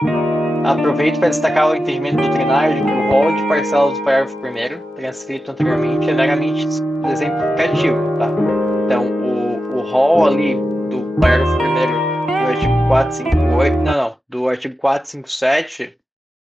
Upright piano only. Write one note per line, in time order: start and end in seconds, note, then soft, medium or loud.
0.01 2.09 D#3 medium
0.01 2.10 A#3 medium
0.07 2.12 F4 medium
0.07 2.13 G4 medium
0.13 2.15 D5 medium
2.11 2.83 D#3 medium
2.11 2.84 A#3 soft
2.11 2.85 F4 soft
2.16 2.86 G4 medium
2.16 2.86 C#5 medium
2.80 5.57 G#3 medium
2.80 5.59 D#4 soft
2.85 5.62 A#4 medium
2.85 5.60 G5 medium
2.91 5.63 C5 medium
5.59 7.67 D#3 medium
5.59 7.68 D#4 medium
5.64 7.01 F4 medium
5.64 7.03 G4 medium
5.70 7.04 D5 medium
7.04 7.23 A#4 soft
7.04 7.23 G5 medium
7.23 7.38 F5 medium
7.40 7.58 G4 medium
7.40 7.58 D#5 medium
7.60 7.74 F4 medium
7.60 7.92 D5 medium
7.72 8.43 D#3 medium
7.72 8.38 D#4 medium
7.72 8.44 F4 medium
7.77 8.41 G4 medium
7.77 8.45 C#5 medium
8.37 10.11 G#3 medium
8.37 10.12 D#4 medium
8.42 10.14 G4 medium
8.42 10.15 A#4 medium
8.48 10.17 C5 medium
10.15 11.21 G#3 medium
10.15 11.18 D#4 soft
10.15 11.22 G4 medium
10.19 11.23 A#4 medium
10.19 11.24 C5 medium
11.17 13.25 D#3 medium
11.17 13.26 D#4 medium
11.22 13.28 F4 medium
11.22 13.29 G4 medium
11.29 13.31 D5 medium
13.32 13.95 D#3 medium
13.32 13.95 D#4 medium
13.32 13.95 F4 medium
13.37 13.95 G4 medium
13.37 13.95 C#5 medium